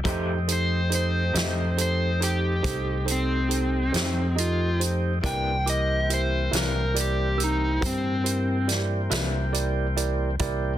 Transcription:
0.04 1.30 F2 medium
0.04 0.30 F3 medium
0.04 0.30 A3 medium
0.04 5.19 A3 medium
0.04 5.19 C4 medium
0.04 5.19 D#4 medium
0.04 0.31 D#4 medium
0.04 0.37 D#4 medium
0.04 5.19 G4 medium
0.04 0.37 G4 medium
0.04 0.31 G4 medium
0.04 0.37 A4 medium
0.04 0.38 C5 medium
0.04 kick medium
0.04 closed hi-hat medium
0.48 0.80 D#4 soft
0.48 0.80 G4 soft
0.48 0.80 A4 soft
0.48 0.80 C5 soft
0.48 closed hi-hat medium
0.53 0.92 C5 medium
0.90 1.23 D#4 soft
0.90 1.23 G4 soft
0.90 1.23 A4 soft
0.90 1.23 C5 soft
0.90 closed hi-hat soft
0.95 1.77 C5 medium
1.33 2.60 F2 medium
1.33 1.61 F3 soft
1.33 1.60 A3 medium
1.33 1.60 D#4 medium
1.33 1.67 D#4 soft
1.33 1.60 G4 medium
1.33 1.67 G4 soft
1.33 1.67 A4 soft
1.33 1.67 D#5 medium
1.33 snare medium
1.33 closed hi-hat medium
1.77 2.10 D#4 soft
1.77 2.10 G4 soft
1.77 2.10 A4 soft
1.77 2.10 C5 medium
1.77 closed hi-hat medium
1.81 2.21 C5 medium
2.20 2.53 D#4 soft
2.20 2.53 G4 soft
2.20 3.06 G4 medium
2.20 2.53 A4 soft
2.20 2.53 C5 soft
2.20 closed hi-hat medium
2.62 3.90 C2 medium
2.62 2.96 D#4 soft
2.62 2.96 G4 soft
2.62 2.96 A4 soft
2.62 2.96 C5 soft
2.62 kick medium
2.62 closed hi-hat medium
3.05 3.39 D#4 soft
3.05 3.39 G4 soft
3.05 3.39 A4 soft
3.05 3.39 C5 medium
3.05 closed hi-hat medium
3.11 4.35 C4 medium
3.49 3.82 D#4 soft
3.49 3.82 G4 soft
3.49 3.82 A4 soft
3.49 3.82 C5 medium
3.49 closed hi-hat soft
3.92 5.19 F2 medium
3.92 4.20 F3 medium
3.92 4.20 A3 medium
3.92 4.25 D#4 soft
3.92 4.20 D#4 medium
3.92 4.26 G4 soft
3.92 4.20 G4 medium
3.92 4.25 A4 soft
3.92 4.25 C5 medium
3.92 snare medium
3.92 closed hi-hat medium
4.36 4.69 D#4 medium
4.36 4.80 F4 medium
4.36 4.69 G4 soft
4.36 4.69 A4 soft
4.36 4.69 D#5 medium
4.36 closed hi-hat soft
4.79 5.12 D#4 soft
4.79 5.12 G4 soft
4.79 5.12 A4 soft
4.79 5.12 C5 medium
4.79 closed hi-hat soft
5.20 6.49 C2 medium
5.20 5.49 C3 medium
5.20 10.35 E3 medium
5.20 5.49 E3 medium
5.20 10.36 A#3 medium
5.20 5.50 A#3 medium
5.20 10.35 C4 medium
5.20 5.55 E4 medium
5.20 10.36 G4 medium
5.20 5.55 G4 medium
5.20 5.56 A#4 medium
5.20 5.56 D5 medium
5.20 kick medium
5.20 closed hi-hat medium
5.24 5.50 D4 medium
5.24 5.66 G5 medium
5.66 5.98 E4 soft
5.66 5.98 G4 soft
5.66 5.99 A#4 soft
5.66 6.10 D#5 medium
5.66 5.98 D6 soft
5.66 closed hi-hat soft
6.10 6.42 E4 soft
6.10 6.42 G4 soft
6.10 6.42 A#4 soft
6.10 6.42 E5 medium
6.10 closed hi-hat soft
6.14 6.53 C5 medium
6.51 7.78 C2 medium
6.51 6.79 C3 medium
6.51 6.79 E3 soft
6.51 6.78 A#3 medium
6.51 6.78 D4 medium
6.51 6.84 E4 soft
6.51 6.84 G4 soft
6.51 6.84 A#4 soft
6.51 6.84 E5 medium
6.51 snare loud
6.51 closed hi-hat medium
6.57 6.97 A#4 medium
6.94 7.27 E4 soft
6.94 7.27 G4 soft
6.94 7.27 A#4 soft
6.94 7.28 D5 medium
6.94 closed hi-hat medium
7.01 7.40 G4 medium
7.38 7.70 C4 soft
7.38 7.71 G4 soft
7.38 7.71 A#4 soft
7.38 7.71 E6 soft
7.38 closed hi-hat medium
7.44 7.83 D#4 medium
7.81 9.07 G2 medium
7.81 8.14 E4 soft
7.81 8.14 G4 soft
7.81 8.14 A#4 soft
7.81 8.14 C5 medium
7.81 kick medium
7.81 closed hi-hat medium
7.86 8.68 C4 medium
8.24 8.57 E4 soft
8.24 8.57 G4 soft
8.24 8.57 A#4 soft
8.24 8.57 C5 medium
8.24 closed hi-hat medium
8.67 9.00 E4 medium
8.67 9.00 G4 soft
8.67 9.00 A#4 soft
8.67 9.00 D5 medium
8.67 snare soft
8.67 closed hi-hat medium
9.10 10.36 C2 medium
9.10 9.37 C3 medium
9.10 9.37 E3 medium
9.10 9.37 A#3 medium
9.10 9.36 D4 medium
9.10 9.43 E4 medium
9.10 9.43 G4 soft
9.10 9.43 A#4 medium
9.10 9.43 E5 medium
9.10 snare medium
9.10 closed hi-hat medium
9.53 9.86 E4 medium
9.53 9.86 G4 medium
9.53 9.86 A#4 medium
9.53 9.86 D5 medium
9.53 closed hi-hat medium
9.96 10.29 E4 medium
9.96 10.29 G4 soft
9.96 10.29 A#4 soft
9.96 10.29 D5 medium
9.96 closed hi-hat soft
10.39 10.77 C2 medium
10.39 10.77 E3 medium
10.39 10.77 A#3 medium
10.39 10.77 C4 medium
10.39 10.72 E4 medium
10.39 10.73 G4 medium
10.39 10.77 G4 medium
10.39 10.72 A#4 medium
10.39 10.73 D5 medium
10.39 kick medium
10.39 closed hi-hat medium

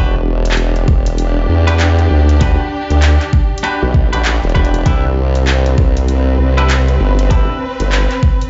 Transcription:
0.00 0.86 E1 medium
0.00 0.14 D4 medium
0.00 6.04 D4 medium
0.00 0.14 F#4 medium
0.00 0.14 G4 medium
0.00 0.14 B4 medium
0.15 cross-stick soft
0.45 closed hi-hat medium
0.51 clap loud
0.57 closed hi-hat medium
0.67 5.91 G4 medium
0.76 closed hi-hat soft
0.88 1.47 E1 loud
0.88 kick loud
0.88 cross-stick medium
1.06 closed hi-hat medium
1.18 closed hi-hat medium
1.49 2.09 E2 loud
1.67 1.79 D4 medium
1.67 1.79 F#4 medium
1.67 1.79 G4 medium
1.67 1.79 B4 medium
1.67 closed hi-hat medium
1.80 clap loud
1.80 closed hi-hat medium
1.99 cross-stick soft
1.99 closed hi-hat soft
2.11 2.57 D2 medium
2.29 closed hi-hat medium
2.41 2.66 D4 medium
2.41 2.66 F#4 medium
2.41 2.66 G4 medium
2.41 2.66 B4 medium
2.41 kick loud
2.41 closed hi-hat medium
2.60 cross-stick soft
2.90 3.18 D2 loud
2.90 closed hi-hat medium
3.02 clap loud
3.02 closed hi-hat medium
3.21 clap soft
3.21 closed hi-hat soft
3.33 kick loud
3.58 closed hi-hat medium
3.63 3.82 D4 medium
3.63 3.82 F#4 medium
3.63 3.82 G4 medium
3.63 3.82 B4 medium
3.63 closed hi-hat medium
3.83 4.10 B1 medium
3.94 kick loud
4.13 4.41 A1 medium
4.13 4.35 D4 medium
4.13 4.35 F#4 medium
4.13 4.35 G4 medium
4.13 4.35 B4 medium
4.13 closed hi-hat medium
4.25 clap loud
4.25 closed hi-hat medium
4.43 4.84 E1 loud
4.43 closed hi-hat soft
4.49 closed hi-hat soft
4.55 4.81 D4 medium
4.55 4.81 F#4 medium
4.55 4.81 G4 medium
4.55 4.81 B4 medium
4.55 kick medium
4.55 closed hi-hat soft
4.65 closed hi-hat soft
4.74 closed hi-hat soft
4.85 5.76 C2 medium
4.85 8.50 C4 medium
4.85 5.04 D4 medium
4.85 5.04 E4 medium
4.85 5.04 G4 medium
4.85 5.04 B4 medium
4.85 kick loud
4.85 closed hi-hat medium
5.05 cross-stick soft
5.06 cross-stick soft
5.12 cross-stick soft
5.35 closed hi-hat medium
5.47 clap loud
5.47 closed hi-hat medium
5.54 8.50 B4 medium
5.66 closed hi-hat soft
5.78 6.37 C2 loud
5.78 kick loud
5.78 cross-stick soft
5.97 closed hi-hat medium
6.08 closed hi-hat medium
6.39 6.98 C2 loud
6.57 6.69 D4 medium
6.57 6.69 E4 medium
6.57 6.69 G4 medium
6.57 6.69 B4 medium
6.57 closed hi-hat soft
6.70 clap loud
6.70 closed hi-hat medium
6.88 cross-stick soft
6.88 closed hi-hat soft
7.00 7.47 G1 medium
7.19 closed hi-hat soft
7.30 7.56 D4 medium
7.30 7.56 E4 medium
7.30 7.56 G4 medium
7.30 7.56 B4 medium
7.30 kick loud
7.30 closed hi-hat medium
7.49 cross-stick soft
7.80 8.08 G1 loud
7.80 closed hi-hat medium
7.92 clap loud
7.92 closed hi-hat medium
8.11 clap soft
8.11 closed hi-hat soft
8.23 kick loud
8.41 closed hi-hat soft

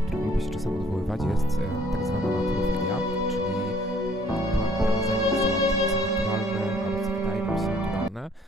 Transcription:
0.00 1.19 D2 soft
0.00 0.96 F#3 soft
0.00 0.99 A4 soft
0.12 0.61 A3 soft
0.12 0.62 D4 soft
0.12 0.62 F#4 soft
0.65 1.15 A3 soft
0.65 1.15 D4 soft
0.65 1.16 F#4 soft
1.19 2.71 D2 soft
1.19 4.24 F#3 soft
1.19 4.25 B3 medium
1.19 4.25 F#4 medium
1.19 4.25 B4 medium
1.19 4.25 D5 medium
1.71 2.54 B3 soft
2.23 4.25 D4 soft
2.23 4.25 F#4 soft
4.28 5.82 A1 medium
4.28 8.08 G3 medium
4.28 7.48 A3 medium
4.28 7.48 G4 medium
4.28 7.48 C#5 medium
4.28 7.28 C#5 medium
4.79 5.64 A3 medium
5.32 7.44 C#4 medium
5.32 7.44 G4 medium
7.47 8.08 A1 medium
7.47 8.08 B3 medium
7.47 8.08 F#4 medium
7.47 8.08 D5 medium
8.00 8.08 B3 soft

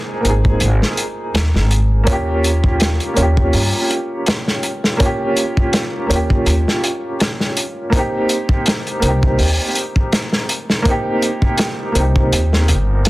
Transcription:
0.00 0.19 A#3 medium
0.00 0.21 C4 medium
0.00 0.22 D#4 medium
0.00 0.23 G#4 medium
0.21 2.02 A#3 medium
0.21 2.03 C4 medium
0.25 0.57 G#1 medium
0.25 2.05 D#4 medium
0.25 closed hi-hat medium
0.30 2.06 G#4 medium
0.45 kick medium
0.60 0.79 G#1 medium
0.60 closed hi-hat medium
0.82 snare soft
0.97 closed hi-hat medium
1.34 1.56 D#2 medium
1.34 snare loud
1.34 closed hi-hat medium
1.54 2.04 G#1 medium
1.54 snare soft
1.71 closed hi-hat medium
2.04 2.97 D#2 medium
2.04 3.11 A#3 medium
2.04 3.13 C#4 medium
2.04 kick loud
2.04 closed hi-hat medium
2.09 3.14 F4 medium
2.09 3.16 G4 loud
2.44 closed hi-hat medium
2.64 kick medium
2.80 snare loud
2.80 closed hi-hat medium
3.00 closed hi-hat soft
3.14 3.50 D#2 medium
3.14 4.95 A#3 medium
3.14 4.96 C#4 medium
3.14 closed hi-hat medium
3.20 4.97 F4 medium
3.20 4.99 G4 medium
3.37 kick medium
3.53 3.71 G2 medium
3.53 open hi-hat medium
3.91 closed hi-hat medium
4.26 snare loud
4.26 closed hi-hat medium
4.48 snare medium
4.63 closed hi-hat medium
4.84 snare medium
4.97 6.04 A#3 medium
4.97 6.06 C#4 medium
4.97 kick loud
4.97 closed hi-hat medium
5.03 6.07 F4 medium
5.03 6.09 G4 loud
5.37 closed hi-hat medium
5.57 kick medium
5.73 snare loud
5.73 closed hi-hat medium
6.07 6.42 D#2 medium
6.07 7.87 A#3 medium
6.07 7.89 C#4 medium
6.07 closed hi-hat medium
6.13 7.90 F4 medium
6.13 7.92 G4 medium
6.30 kick medium
6.46 6.64 D#2 medium
6.46 closed hi-hat medium
6.68 snare soft
6.84 closed hi-hat medium
7.20 snare loud
7.20 closed hi-hat medium
7.40 snare soft
7.57 closed hi-hat medium
7.90 8.97 A#3 medium
7.90 8.99 C4 medium
7.90 kick loud
7.90 closed hi-hat medium
7.96 9.00 D#4 medium
7.96 9.02 G4 medium
8.29 closed hi-hat medium
8.49 kick medium
8.66 snare loud
8.66 closed hi-hat medium
8.87 closed hi-hat soft
9.00 9.35 C2 medium
9.00 10.80 A#3 medium
9.00 10.82 C4 medium
9.00 closed hi-hat medium
9.05 10.83 D#4 medium
9.05 10.84 G4 medium
9.23 kick medium
9.39 9.57 D#2 medium
9.39 open hi-hat medium
9.75 closed hi-hat medium
9.96 kick medium
10.12 snare loud
10.12 closed hi-hat medium
10.33 snare medium
10.49 closed hi-hat medium
10.70 snare medium
10.82 11.90 A#3 medium
10.82 11.91 C4 medium
10.82 kick loud
10.82 closed hi-hat medium
10.88 11.93 D#4 medium
10.88 11.94 G4 loud
11.22 closed hi-hat medium
11.42 kick medium
11.58 snare loud
11.58 closed hi-hat medium
11.92 12.28 C2 medium
11.92 13.10 A#3 medium
11.92 13.10 C4 medium
11.92 closed hi-hat medium
11.98 13.10 D#4 medium
11.98 13.10 G4 medium
12.16 kick medium
12.32 12.70 D#2 medium
12.32 closed hi-hat medium
12.53 snare soft
12.68 13.10 G1 medium
12.68 closed hi-hat medium
13.05 snare medium
13.05 closed hi-hat medium

